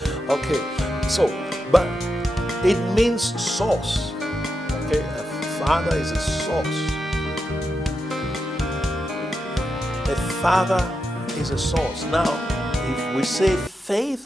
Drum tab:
CC |----------------|----------------|----------------|----------------|
HH |x-x-x-x-x-x-x-x-|x-x-x-x-x-x-x-x-|x-x-x-xxx-x-x-x-|xxx-x-xxx-x-x-x-|
SD |----r-------r---|----r-------r---|----r-------r---|----r-------r---|
T1 |----------------|----------------|----------------|----------------|
T2 |----------------|----------------|----------------|----------------|
FT |----------------|----------------|----------------|----------------|
BD |o-----o-o-----o-|--oo----o-------|o-----o-o-----o-|o-oo----o-o-----|

CC |----------------|----------------|x---------------|
HH |xxx-x-xxx-x-x-x-|xxx-x-xxx-x-----|--x-x-x-x-x-x-o-|
SD |----r-------r---|----r-------o---|----o-------o---|
T1 |----------------|-------------o--|----------------|
T2 |----------------|--------------o-|----------------|
FT |----------------|---------------o|----------------|
BD |o-----o-o-----o-|--oo----o-------|o-----o-o-----o-|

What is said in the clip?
Okay, so but it means source. Okay, a father is a source. A father is a source. Now, if we say faith